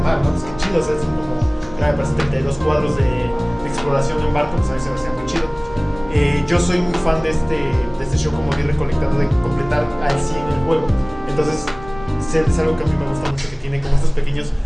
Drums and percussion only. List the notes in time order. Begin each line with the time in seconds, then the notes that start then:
0.03 closed hi-hat
0.23 kick, closed hi-hat
0.44 closed hi-hat
0.62 clap, closed hi-hat
0.83 closed hi-hat
1.02 closed hi-hat
1.23 closed hi-hat
1.42 kick, closed hi-hat
1.62 closed hi-hat
1.81 kick, closed hi-hat
2.01 closed hi-hat
2.20 clap, closed hi-hat
2.40 closed hi-hat
2.60 closed hi-hat
2.80 closed hi-hat
3.00 kick, closed hi-hat
3.19 closed hi-hat
3.39 closed hi-hat
3.59 closed hi-hat
3.78 clap, closed hi-hat
3.98 closed hi-hat
4.18 closed hi-hat
4.38 closed hi-hat
4.57 kick, closed hi-hat
4.77 closed hi-hat
4.96 closed hi-hat
5.17 closed hi-hat
5.36 clap, closed hi-hat
5.57 closed hi-hat
5.76 closed hi-hat
5.96 closed hi-hat
6.15 kick, closed hi-hat
6.36 closed hi-hat
6.55 kick, closed hi-hat
6.74 closed hi-hat
6.94 clap, closed hi-hat
7.15 closed hi-hat
7.34 closed hi-hat
7.54 closed hi-hat
7.73 kick, closed hi-hat
7.94 closed hi-hat
8.12 kick, closed hi-hat
8.33 closed hi-hat
8.52 clap, closed hi-hat
8.72 closed hi-hat
8.91 closed hi-hat
9.11 closed hi-hat
9.31 kick, closed hi-hat
9.51 closed hi-hat
9.71 closed hi-hat
9.90 closed hi-hat
10.10 clap, closed hi-hat
10.30 closed hi-hat
10.50 closed hi-hat
10.70 closed hi-hat
10.88 kick, closed hi-hat
11.09 closed hi-hat
11.28 closed hi-hat
11.49 closed hi-hat
11.68 clap, closed hi-hat
11.87 closed hi-hat
12.08 closed hi-hat
12.28 closed hi-hat
12.47 kick, closed hi-hat
12.67 closed hi-hat
12.86 kick, closed hi-hat
13.07 closed hi-hat
13.26 clap, closed hi-hat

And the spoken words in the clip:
mar, ¿no? Pues qué chido, o sea, son como, era, me parece 32 cuadros de, de exploración en barco, pues a mí se me hacía muy chido. Eh, yo soy muy fan de este, de este show como de ir recolectando, de completar al 100 el juego. Entonces, Zelda es algo que a mí me gusta mucho, que tiene como estos pequeños